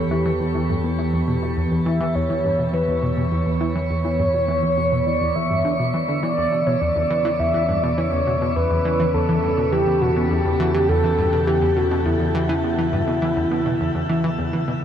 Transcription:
Already playing: E2 E3 B3 G4 A4
0.11 E3 G4
0.26 E3
0.40 E2
0.55 E3
0.69 G2
0.84 B2
0.99 E3
1.13 E2
1.28 B2
1.42 B2
1.57 E2
1.71 E2
1.86 E3 E5
2.00 E3
2.15 E2 C#5
2.30 E3
2.44 G2
2.59 B2
2.73 E3 B4
2.88 E2
3.02 B2
3.17 B2
3.32 E2
3.46 E2
3.61 E3 C#5
3.75 E3
3.90 E2
4.05 E3
4.19 G2
4.34 B2
4.48 E3
4.63 E2
4.77 B2
4.92 B2
5.07 E2 D5
5.21 E2
5.35 E2 E5
5.50 G2
5.65 D3
5.79 B2
5.94 E3
6.08 D3
6.23 E2 C#3 E3 D5
6.37 E2
6.52 B2
6.66 B2 C#5
6.81 E2 D5
6.96 E2
7.10 E3
7.25 E3
7.39 E2 E5
7.54 E3
7.69 G2
7.83 B2 D5
7.98 E3 C#5
8.12 E2
8.27 B2
8.41 B2
8.56 E2 B4
8.71 E2
8.85 E3
9.00 E3
9.14 E2 A4
9.29 E3
9.43 G2
9.58 B2
9.72 E3 G4
9.87 E2
10.01 B2 F#4
10.16 B2
10.30 E2 G4
10.45 E2
10.60 E3 F#4
10.74 E3 G4
10.89 E2 A4
11.04 E3
11.18 G2
11.33 B2
11.47 E3 G4
11.62 E2
11.76 B2 F#4
11.91 B2
12.05 E2 E4
12.20 E2
12.35 E3
12.49 E3
12.64 E2
12.78 E3
12.93 G2
13.07 B2
13.22 E3
13.37 E2
13.51 B2
13.66 B2
13.80 E2
13.95 E2
14.09 E3
14.24 E3
14.38 E2
14.53 E3
14.68 B2

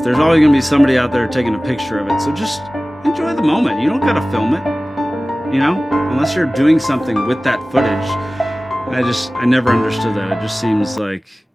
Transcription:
Already playing: F1 F2 C4 D5 A5 A#5 C6
0.00 D4
0.14 F1 F2 C6
0.47 D4 A5
0.79 D4 D5
1.12 D4 A5
1.29 C4
1.45 A#5
1.62 D4
1.78 A5
1.94 D4
2.09 G1 G2 A#5
2.43 D4 A5
2.74 D4 D5
3.05 D4 A5
3.21 A#3
3.38 A#5
3.54 D4
3.70 A5
3.85 D4
4.01 G1 G2 A#5
4.34 D4 A5
4.65 D4 D5
4.97 D4 A5
5.13 A#3
5.29 A#5
5.45 D4
5.60 A5
5.76 D4
5.91 G1 G2 C6
6.24 E5
6.54 C5
6.84 C6
7.00 C4
7.16 D6
7.46 C6
7.76 G1 G2 E5
8.09 C6
8.40 E5
8.71 C6
8.87 C4
9.03 D6
9.35 C6
9.66 A1 A2 C6
9.98 A5
10.31 E5
10.64 A5
10.80 C4

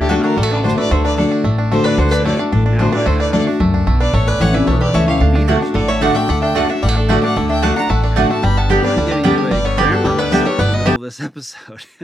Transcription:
Already playing: D2 A3 D4 G4
0.09 D3 A3 D4 F#4 A4
0.23 D4 F#4 A#4
0.36 A1 A2 G3 F#4 A4
0.43 A3
0.50 B3 D4
0.64 D3 A3 D4 F#4 C5
0.78 A3 D4 F#4 B4 D5
0.91 D2 D3 A3 F#4 C5
1.05 D4 B4 D5
1.18 D3 A3 D4 F#4 A4 D5
1.32 D4
1.44 A1 A2 A3
1.58 D4
1.72 D3 A3 D4 F#4 C5
1.84 D4 B4 D5
1.98 D2 D3 D4 F#4 C5
2.11 D4 B4 D5
2.24 D3 A3 D4 F#4 A4 D5
2.39 D4 F#4
2.52 A1 A2 D4
2.66 D4
2.79 D3 A3 D4 F#4 C5
2.92 D4 F#4 B4 D5
3.06 D2 D3 A3 F#4 C5
3.20 D4 B4 D5
3.33 D3 A3 D4 F#4 A4 D5
3.47 D4 F#4
3.60 C#2 F#2 A3
3.74 D4
3.87 B1 B2 A3
4.00 D4 B4 D5
4.13 A1 A2 A3 A4 C#5
4.27 C#4 B4 D5
4.40 A1 E3 A3 C#4 E4 G4 C#5 F#5
4.54 C#4 E4 B4 D5
4.67 B1 E2 A3 A4 C#5
4.81 G4 B4 D5
4.93 C#2 E3 A3 C#4 E4 C#5 E5
5.07 C#4 E4 G4 C#5 F5
5.20 D2 D3 D4
5.35 D4
5.48 D3 A3 D4 F#4 D5 F#5
5.61 D4 F#4
5.74 A1 A2 D3 A4 D5
5.88 A3 C#5 E5
6.01 D3 A3 D4 F#4 D5 F#5
6.15 A3 D4 F#4 E5 G5
6.28 D2 D3 A3 D5 F#5
6.42 D4 E5 G5
6.55 D3 A3 D4 F#4 D5 F#5
6.68 D4 F#4 C#5 E5
6.82 A1 A2 G3 D5 F#5
6.89 A3
6.96 D4 A4, muted resonator guitar played with a steel bar stroke
7.09 D3 A3 D4 F#4 A4 D5 F#5
7.22 D4 F#4 D5 F#5
7.36 D2 D3 A3 D5 F#5
7.49 D4 E5 G5
7.62 D3 A3 D4 F#4 D5 F#5 A5
7.76 D4 F#4 F#5 A#5
7.89 A1 A2 A3 F#5 A5
8.03 D4 D5, muted resonator guitar played with a steel bar stroke
8.16 D3 A3 D4 F#4 D5 F#5
8.29 A3 D4 F#4 F#5 A5
8.42 G1 G2 G3 G5 B5
8.57 B3 F#5 A5
8.69 D3 G3 B3 G4 D5 G5
8.82 B3 D4 G4 B4 D5
8.97 D2 D3 G3
9.12 G4
9.23 D3 G3 B3 G4 D5 G5
9.38 G4
9.51 G1 G2 G3 B4 D5
9.64 B3 A4 C#5
9.77 D3 G3 B3 G4 B4 D5 G5
9.91 B3 D4 F#4 G4 A4
10.05 D2 D3 G3 G4 B4
10.18 B3 B4 D5
10.31 D3 G3 B3 D4 G4 B4 D5 E5 G5
10.45 G3 B3 G4 A4 C#5
10.59 G1 G2 B3 B4 D5
10.72 B4 D#5
10.86 D3 G3 B3 G4 B4 D5 E5 G5

